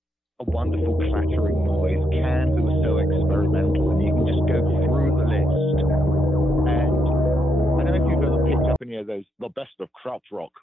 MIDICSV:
0, 0, Header, 1, 5, 480
1, 0, Start_track
1, 0, Tempo, 338983
1, 671, Time_signature, 4, 2, 24, 8
1, 12404, End_track
2, 0, Start_track
2, 0, Title_t, "Synth bell"
2, 0, Program_c, 0, 98
2, 912, Note_on_c, 0, 63, 74
2, 1126, Note_off_c, 0, 63, 0
2, 1151, Note_on_c, 0, 70, 72
2, 1294, Note_off_c, 0, 70, 0
2, 1392, Note_on_c, 0, 63, 72
2, 1606, Note_off_c, 0, 63, 0
2, 1632, Note_on_c, 0, 63, 99
2, 1717, Note_off_c, 0, 63, 0
2, 1872, Note_on_c, 0, 75, 73
2, 2086, Note_off_c, 0, 75, 0
2, 2112, Note_on_c, 0, 66, 71
2, 2326, Note_off_c, 0, 66, 0
2, 2351, Note_on_c, 0, 75, 73
2, 2494, Note_off_c, 0, 75, 0
2, 2591, Note_on_c, 0, 70, 101
2, 2734, Note_off_c, 0, 70, 0
2, 2832, Note_on_c, 0, 70, 71
2, 2974, Note_off_c, 0, 70, 0
2, 3071, Note_on_c, 0, 75, 74
2, 3285, Note_off_c, 0, 75, 0
2, 3311, Note_on_c, 0, 63, 72
2, 3525, Note_off_c, 0, 63, 0
2, 3791, Note_on_c, 0, 75, 70
2, 4005, Note_off_c, 0, 75, 0
2, 4031, Note_on_c, 0, 70, 94
2, 4174, Note_off_c, 0, 70, 0
2, 4750, Note_on_c, 0, 63, 73
2, 4965, Note_off_c, 0, 63, 0
2, 4991, Note_on_c, 0, 70, 75
2, 5134, Note_off_c, 0, 70, 0
2, 5231, Note_on_c, 0, 63, 76
2, 5445, Note_off_c, 0, 63, 0
2, 5471, Note_on_c, 0, 63, 96
2, 5557, Note_off_c, 0, 63, 0
2, 5711, Note_on_c, 0, 75, 73
2, 5925, Note_off_c, 0, 75, 0
2, 5951, Note_on_c, 0, 66, 75
2, 6165, Note_off_c, 0, 66, 0
2, 6191, Note_on_c, 0, 75, 72
2, 6334, Note_off_c, 0, 75, 0
2, 6432, Note_on_c, 0, 70, 99
2, 6574, Note_off_c, 0, 70, 0
2, 6671, Note_on_c, 0, 70, 68
2, 6814, Note_off_c, 0, 70, 0
2, 6913, Note_on_c, 0, 75, 73
2, 7126, Note_off_c, 0, 75, 0
2, 7151, Note_on_c, 0, 63, 74
2, 7365, Note_off_c, 0, 63, 0
2, 7631, Note_on_c, 0, 75, 74
2, 7845, Note_off_c, 0, 75, 0
2, 7872, Note_on_c, 0, 70, 94
2, 8014, Note_off_c, 0, 70, 0
2, 8351, Note_on_c, 0, 75, 98
2, 8437, Note_off_c, 0, 75, 0
2, 8591, Note_on_c, 0, 63, 70
2, 8805, Note_off_c, 0, 63, 0
2, 8832, Note_on_c, 0, 71, 72
2, 8974, Note_off_c, 0, 71, 0
2, 9071, Note_on_c, 0, 63, 74
2, 9285, Note_off_c, 0, 63, 0
2, 9311, Note_on_c, 0, 63, 103
2, 9397, Note_off_c, 0, 63, 0
2, 9550, Note_on_c, 0, 75, 69
2, 9765, Note_off_c, 0, 75, 0
2, 9790, Note_on_c, 0, 66, 76
2, 10005, Note_off_c, 0, 66, 0
2, 10030, Note_on_c, 0, 75, 68
2, 10174, Note_off_c, 0, 75, 0
2, 10270, Note_on_c, 0, 71, 99
2, 10414, Note_off_c, 0, 71, 0
2, 10510, Note_on_c, 0, 71, 70
2, 10654, Note_off_c, 0, 71, 0
2, 10751, Note_on_c, 0, 75, 75
2, 10965, Note_off_c, 0, 75, 0
2, 10991, Note_on_c, 0, 63, 73
2, 11205, Note_off_c, 0, 63, 0
2, 11471, Note_on_c, 0, 75, 68
2, 11685, Note_off_c, 0, 75, 0
2, 11711, Note_on_c, 0, 70, 102
2, 11854, Note_off_c, 0, 70, 0
2, 12191, Note_on_c, 0, 75, 104
2, 12277, Note_off_c, 0, 75, 0
2, 12404, End_track
3, 0, Start_track
3, 0, Title_t, "Synth drone"
3, 0, Program_c, 1, 95
3, 672, Note_on_c, 1, 49, 79
3, 672, Note_on_c, 1, 54, 72
3, 672, Note_on_c, 1, 63, 85
3, 8295, Note_off_c, 1, 54, 0
3, 8295, Note_off_c, 1, 63, 0
3, 8351, Note_on_c, 1, 64, 89
3, 8352, Note_on_c, 1, 59, 73
3, 12404, Note_off_c, 1, 49, 0
3, 12404, Note_off_c, 1, 59, 0
3, 12404, Note_off_c, 1, 64, 0
3, 12404, End_track
4, 0, Start_track
4, 0, Title_t, "Wobble bass"
4, 0, Program_c, 2, 39
4, 672, Note_on_c, 2, 39, 92
4, 892, Note_off_c, 2, 39, 0
4, 911, Note_on_c, 2, 40, 95
4, 1612, Note_off_c, 2, 40, 0
4, 1631, Note_on_c, 2, 39, 98
4, 1852, Note_off_c, 2, 39, 0
4, 1871, Note_on_c, 2, 39, 97
4, 2092, Note_off_c, 2, 39, 0
4, 2111, Note_on_c, 2, 39, 96
4, 4012, Note_off_c, 2, 39, 0
4, 4031, Note_on_c, 2, 39, 94
4, 4492, Note_off_c, 2, 39, 0
4, 4511, Note_on_c, 2, 39, 93
4, 4732, Note_off_c, 2, 39, 0
4, 4751, Note_on_c, 2, 40, 92
4, 5452, Note_off_c, 2, 40, 0
4, 5471, Note_on_c, 2, 39, 95
4, 5692, Note_off_c, 2, 39, 0
4, 5712, Note_on_c, 2, 39, 93
4, 5932, Note_off_c, 2, 39, 0
4, 5952, Note_on_c, 2, 40, 94
4, 6787, Note_off_c, 2, 40, 0
4, 6787, Note_on_c, 2, 39, 94
4, 7132, Note_off_c, 2, 39, 0
4, 7152, Note_on_c, 2, 39, 93
4, 7852, Note_off_c, 2, 39, 0
4, 8112, Note_on_c, 2, 37, 95
4, 8332, Note_off_c, 2, 37, 0
4, 8351, Note_on_c, 2, 37, 92
4, 8572, Note_off_c, 2, 37, 0
4, 8592, Note_on_c, 2, 39, 93
4, 9292, Note_off_c, 2, 39, 0
4, 9311, Note_on_c, 2, 37, 101
4, 9532, Note_off_c, 2, 37, 0
4, 9550, Note_on_c, 2, 37, 97
4, 9772, Note_off_c, 2, 37, 0
4, 9791, Note_on_c, 2, 37, 97
4, 11692, Note_off_c, 2, 37, 0
4, 11712, Note_on_c, 2, 37, 95
4, 12172, Note_off_c, 2, 37, 0
4, 12191, Note_on_c, 2, 37, 95
4, 12404, Note_off_c, 2, 37, 0
4, 12404, End_track
5, 0, Start_track
5, 0, Title_t, "Drums"
5, 671, Note_on_c, 9, 42, 76
5, 813, Note_off_c, 9, 42, 0
5, 911, Note_on_c, 9, 42, 90
5, 1052, Note_off_c, 9, 42, 0
5, 1151, Note_on_c, 9, 42, 74
5, 1292, Note_off_c, 9, 42, 0
5, 1391, Note_on_c, 9, 42, 89
5, 1532, Note_off_c, 9, 42, 0
5, 1631, Note_on_c, 9, 42, 77
5, 1773, Note_off_c, 9, 42, 0
5, 1871, Note_on_c, 9, 42, 95
5, 2013, Note_off_c, 9, 42, 0
5, 2111, Note_on_c, 9, 42, 83
5, 2253, Note_off_c, 9, 42, 0
5, 2351, Note_on_c, 9, 42, 95
5, 2493, Note_off_c, 9, 42, 0
5, 2591, Note_on_c, 9, 42, 77
5, 2733, Note_off_c, 9, 42, 0
5, 2831, Note_on_c, 9, 42, 92
5, 2973, Note_off_c, 9, 42, 0
5, 3071, Note_on_c, 9, 42, 80
5, 3212, Note_off_c, 9, 42, 0
5, 3311, Note_on_c, 9, 42, 91
5, 3452, Note_off_c, 9, 42, 0
5, 3551, Note_on_c, 9, 42, 83
5, 3692, Note_off_c, 9, 42, 0
5, 3791, Note_on_c, 9, 42, 94
5, 3933, Note_off_c, 9, 42, 0
5, 4030, Note_on_c, 9, 42, 83
5, 4172, Note_off_c, 9, 42, 0
5, 4271, Note_on_c, 9, 42, 97
5, 4412, Note_off_c, 9, 42, 0
5, 4511, Note_on_c, 9, 42, 81
5, 4653, Note_off_c, 9, 42, 0
5, 4750, Note_on_c, 9, 42, 89
5, 4892, Note_off_c, 9, 42, 0
5, 4990, Note_on_c, 9, 42, 75
5, 5132, Note_off_c, 9, 42, 0
5, 5230, Note_on_c, 9, 42, 91
5, 5372, Note_off_c, 9, 42, 0
5, 5471, Note_on_c, 9, 42, 80
5, 5612, Note_off_c, 9, 42, 0
5, 5711, Note_on_c, 9, 42, 90
5, 5853, Note_off_c, 9, 42, 0
5, 5951, Note_on_c, 9, 42, 78
5, 6092, Note_off_c, 9, 42, 0
5, 6190, Note_on_c, 9, 42, 93
5, 6332, Note_off_c, 9, 42, 0
5, 6431, Note_on_c, 9, 42, 72
5, 6573, Note_off_c, 9, 42, 0
5, 6671, Note_on_c, 9, 42, 86
5, 6813, Note_off_c, 9, 42, 0
5, 6911, Note_on_c, 9, 42, 75
5, 7052, Note_off_c, 9, 42, 0
5, 7151, Note_on_c, 9, 42, 87
5, 7292, Note_off_c, 9, 42, 0
5, 7391, Note_on_c, 9, 42, 77
5, 7533, Note_off_c, 9, 42, 0
5, 7631, Note_on_c, 9, 42, 91
5, 7773, Note_off_c, 9, 42, 0
5, 7872, Note_on_c, 9, 42, 77
5, 8013, Note_off_c, 9, 42, 0
5, 8111, Note_on_c, 9, 42, 91
5, 8253, Note_off_c, 9, 42, 0
5, 8352, Note_on_c, 9, 42, 73
5, 8493, Note_off_c, 9, 42, 0
5, 8591, Note_on_c, 9, 42, 84
5, 8733, Note_off_c, 9, 42, 0
5, 8831, Note_on_c, 9, 42, 73
5, 8973, Note_off_c, 9, 42, 0
5, 9071, Note_on_c, 9, 42, 84
5, 9213, Note_off_c, 9, 42, 0
5, 9312, Note_on_c, 9, 42, 75
5, 9453, Note_off_c, 9, 42, 0
5, 9551, Note_on_c, 9, 42, 84
5, 9693, Note_off_c, 9, 42, 0
5, 9792, Note_on_c, 9, 42, 76
5, 9933, Note_off_c, 9, 42, 0
5, 10032, Note_on_c, 9, 42, 83
5, 10173, Note_off_c, 9, 42, 0
5, 10271, Note_on_c, 9, 42, 71
5, 10413, Note_off_c, 9, 42, 0
5, 10511, Note_on_c, 9, 42, 80
5, 10652, Note_off_c, 9, 42, 0
5, 10750, Note_on_c, 9, 42, 72
5, 10892, Note_off_c, 9, 42, 0
5, 10990, Note_on_c, 9, 42, 83
5, 11132, Note_off_c, 9, 42, 0
5, 11231, Note_on_c, 9, 42, 74
5, 11372, Note_off_c, 9, 42, 0
5, 11470, Note_on_c, 9, 42, 84
5, 11612, Note_off_c, 9, 42, 0
5, 11711, Note_on_c, 9, 42, 76
5, 11852, Note_off_c, 9, 42, 0
5, 11951, Note_on_c, 9, 42, 83
5, 12093, Note_off_c, 9, 42, 0
5, 12191, Note_on_c, 9, 42, 76
5, 12333, Note_off_c, 9, 42, 0
5, 12404, End_track
0, 0, End_of_file